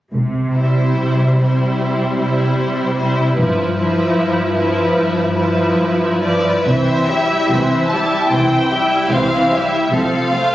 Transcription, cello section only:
0.13 0.88 C3 soft
0.98 1.69 C3 soft
1.79 2.48 C3 soft
2.58 3.27 C3 soft
3.38 4.06 G2 soft
4.16 4.85 G2 soft
4.95 5.69 G2 soft
5.79 6.56 G2 soft
6.66 7.37 C3 soft
7.49 8.18 C3 soft
8.30 8.98 C3 soft
9.10 9.80 C3 soft
9.91 10.55 C3 soft

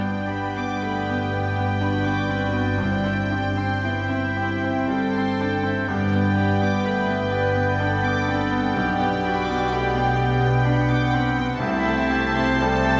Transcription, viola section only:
0.00 0.84 D4 soft
0.85 1.82 G4 soft
1.86 2.81 F#4 soft
2.82 3.32 E4 medium
3.32 3.82 D4 soft
3.83 4.90 E4 medium
4.91 5.90 A4 medium
5.90 6.85 G4 medium
6.85 7.80 B4 medium
7.79 8.75 A4 medium
8.76 9.25 G4 medium
9.24 9.73 F#4 medium
9.71 10.66 G4 medium
11.60 12.58 E4 medium
12.62 12.99 A4 medium

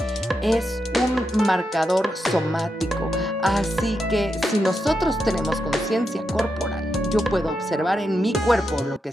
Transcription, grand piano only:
0.00 0.49 D5 medium
0.52 1.35 B4 medium
1.39 1.70 A4 loud
1.72 2.23 B4 medium
2.26 2.87 B4 medium
2.91 3.10 C#5 medium
3.13 3.44 C#5 loud
3.46 3.97 B4 medium
4.00 4.61 E5 medium
4.65 4.84 C#5 medium
4.87 5.18 A4 loud
5.20 5.71 C#5 medium
5.74 6.35 C#5 medium
6.39 6.58 D5 medium
6.61 6.92 D5 medium
6.94 7.45 C#5 medium
7.48 8.31 A4 medium
8.35 8.66 G#4 loud
8.68 8.96 B4 medium

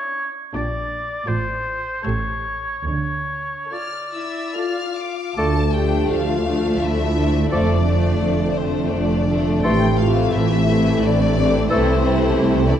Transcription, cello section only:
0.54 1.12 A#2 soft
1.27 1.89 A2 soft
2.05 2.70 A2 soft
2.88 3.56 D3 soft
5.38 6.03 D2 soft
6.11 6.73 D2 soft
6.81 7.43 D2 soft
7.52 8.13 F2 soft
8.21 8.85 F2 soft
8.93 9.56 F2 soft
9.65 10.26 A2 soft
10.34 10.95 A2 soft
11.03 11.62 A2 medium
11.70 12.28 C3 medium
12.36 12.80 C3 medium

